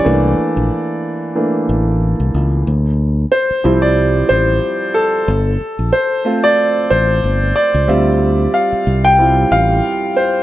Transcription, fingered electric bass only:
X:1
M:4/4
L:1/16
Q:"Swing 16ths" 1/4=92
K:Dm
V:1 name="Fingered electric bass" clef=bass
C,,2 z B,,, z6 A,,,3 C,, ^C,,2 | D,,4 z2 C,,4 A,,,2 z4 | G,,,2 z B,,, z6 A,,,2 G,,,2 z ^C,, | D,,4 z2 C,,4 A,,,2 z4 |]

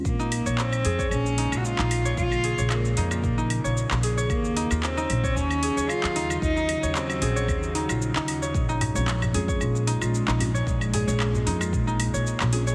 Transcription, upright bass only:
X:1
M:4/4
L:1/16
Q:"Swing 16ths" 1/4=113
K:Bbm
V:1 name="Upright bass" clef=bass
B,,,3 B,,,3 F,,2 B,,,3 B,,,2 B,,,3 | B,,,3 B,,,3 F,,2 B,,,3 B,,,2 B,,,3 | E,,3 E,,3 B,,,2 E,,3 E,,2 E,,3 | E,,3 E,,3 B,,,2 E,,3 B,,,2 E,,3 |
B,,,3 B,,,3 F,,2 B,,,3 B,,,2 B,,,3 | B,,,3 B,,,3 F,,2 B,,,3 B,,,2 B,,,3 |]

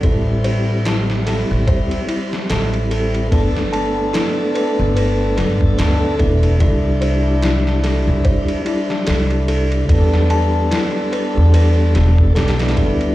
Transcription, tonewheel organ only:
X:1
M:4/4
L:1/16
Q:"Swing 16ths" 1/4=73
K:Am
V:1 name="Tonewheel organ"
[G,CE]8- [G,CE]2 [G,CE]6 | [A,B,DA]12- [A,B,DA]2 [A,B,DE]2 | [G,DE]8- [G,DE]2 [G,DE]6 | [G,B,DA]12 [G,B,DG] [G,B,DE]3 |]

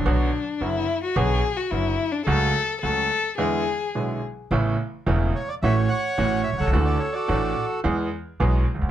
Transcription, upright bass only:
X:1
M:4/4
L:1/16
Q:1/4=108
K:Emix
V:1 name="Upright bass" clef=bass
B,,,3/2 z2 z/2 F,,,3/2 z2 z/2 B,,,3/2 z2 z/2 F,,,3/2 z2 z/2 | C,,3/2 z2 z/2 C,,3/2 z8 z2 z/2 | [K:A] A,,,3/2 z2 z/2 E,,,3/2 z2 z/2 A,,,3/2 z2 z/2 A,,,3/2 z B,,,/2 =C,,/2 ^C,,/2 | D,,3/2 z2 z/2 A,,,3/2 z2 z/2 E,,3/2 z2 z/2 B,,,3/2 z C,,/2 D,,/2 z/2 |]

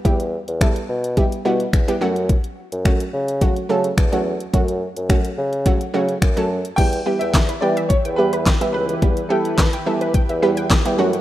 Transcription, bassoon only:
X:1
M:4/4
L:1/16
Q:1/4=107
K:Edor
V:1 name="Bassoon" clef=bass
E,,3 E,,3 B,,4 B,,2 E,,2 F,,2- | F,, z2 F,,3 C,4 C,2 E,,4 | F,,3 F,,3 C,4 C,2 F,,4 | E,,2 z E,,3 E,3 E,,4 E, C,,2 |
E,,2 z4 E,3 E,,4 E,, F,,2 |]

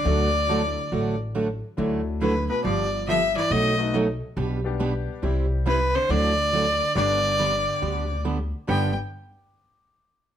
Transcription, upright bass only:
X:1
M:4/4
L:1/8
Q:"Swing" 1/4=139
K:G
V:1 name="Upright bass" clef=bass
D,,4 A,,,4 | D,,4 G,,,4 | B,,,4 B,,,4 | C,,4 D,,4 |
G,,,4 D,,4 | G,,, z6 z |]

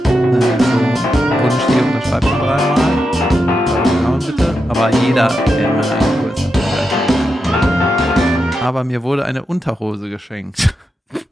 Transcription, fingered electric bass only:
X:1
M:4/4
L:1/8
Q:"Swing" 1/4=111
K:Gmix
V:1 name="Fingered electric bass" clef=bass
C,2 B,,2 D,2 D, ^F,,, | G,,,2 D,, E,, F,, D,, E,,2 | D,,2 B,,2 D,2 D, ^F,,, | G,,,2 D,, E,, F,, D,, E,,2 |]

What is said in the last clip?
äh, so ein Wunsch hier, unterschreibt mal dreimal. Drei Autogramme bitte. Aber jeder, der in meiner Agentur ist, hat den gleichen Brief bekommen. Aber mir wurde eine Unterhose geschenkt.